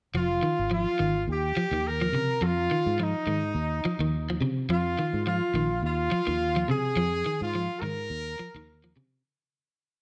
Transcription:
0.14 fingered electric bass F1, clean electric guitar F3, horn section F4
0.43 clean electric guitar D#3
0.59 fingered electric bass G#1
0.71 clean electric guitar F3, horn section F4
0.99 fingered electric bass G#1, clean electric guitar D#3
1.28 fingered electric bass D#2, horn section G4
1.56 clean electric guitar F3, muted fingered electric bass stroke
1.71 fingered electric bass D#2, clean electric guitar D#3
1.88 horn section A#4
2.01 clean electric guitar F3
2.12 fingered electric bass C3, clean electric guitar C#3
2.41 fingered electric bass F2, clean electric guitar F3, horn section F4
2.71 clean electric guitar D#3
2.86 fingered electric bass G#2
3.00 clean electric guitar F3, horn section D#4
3.27 fingered electric bass G#2, clean electric guitar D#3
3.55 fingered electric bass D#2
3.85 clean electric guitar F3, muted fingered electric bass stroke
3.99 fingered electric bass D#2, clean electric guitar D#3
4.30 clean electric guitar F3
4.40 fingered electric bass C3, clean electric guitar C#3
4.69 fingered electric bass F2, clean electric guitar F3, horn section F4
4.99 clean electric guitar D#3
5.13 fingered electric bass G#2
5.26 clean electric guitar F3, horn section F4
5.54 fingered electric bass A#1, clean electric guitar D#3
5.83 fingered electric bass D#2, horn section F4
6.12 clean electric guitar F3, muted fingered electric bass stroke
6.27 fingered electric bass D#2, clean electric guitar D#3
6.56 clean electric guitar F3
6.68 fingered electric bass C3, clean electric guitar C#3, horn section G#4
6.96 fingered electric bass F2, clean electric guitar F3
7.26 clean electric guitar D#3
7.41 fingered electric bass G#2, horn section F4
7.55 clean electric guitar F3
7.80 fingered electric bass G#2, clean electric guitar D#3, horn section A#4
8.10 fingered electric bass D#2
8.39 clean electric guitar F3, muted fingered electric bass stroke
8.54 fingered electric bass D#2, clean electric guitar D#3
8.84 clean electric guitar F3
8.96 fingered electric bass C3, clean electric guitar C#3

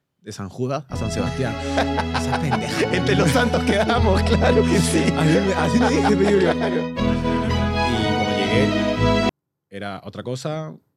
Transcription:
0.93 double bass section E1, cello section E2, viola section B3, violin section G#4 E5
1.19 viola section B3
1.45 viola section C#4, violin section E5
1.97 viola section B3
2.46 viola section A3, violin section A4 F#5
2.71 viola section C#4
2.96 violin section F#4
3.21 violin section B4
3.46 viola section B3, violin section A4 F#5
3.71 viola section A3
3.95 double bass section E1, cello section E2, viola section G#3, violin section G#4 E5
4.20 violin section B4
4.45 viola section B3, violin section B4
4.71 violin section A4
4.95 viola section C#4, violin section G#4 E5
5.45 viola section B3, violin section B4 D#5
5.70 viola section A3
5.95 viola section C#4, violin section G#4 C#5
6.20 violin section A4
6.45 viola section B3, violin section B4 D#5
6.97 double bass section E1, viola section G#3 B3, violin section E4 B4 C#5
7.23 viola section G#3 B3, violin section E4 B4
7.48 double bass section E1, viola section G#3 B3, violin section E4 B4 B5, cello section G#4
7.74 viola section G#3 B3, violin section E4 B4 G#5
7.97 double bass section F#1, viola section A3 B3, violin section D#4 B4 F#5, cello section D#4
8.22 viola section A3 B3, violin section D#4 B4
8.47 double bass section G#1, viola section G#3 B3, violin section E4 B4 E5
8.72 viola section G#3 B3, violin section E4 B4 D#5
8.97 double bass section G#1, viola section G#3 B3, cello section E4, violin section E4 B4 E5
9.22 viola section G#3 B3, violin section E4 B4, cello section F#4

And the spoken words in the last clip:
de San Judas a San Sebastián. Esa pendeja, güey. Entre los santos quedamos, claro que sí. Así me, así me dice, pero Claro. Y cuando llegué, era otra cosa,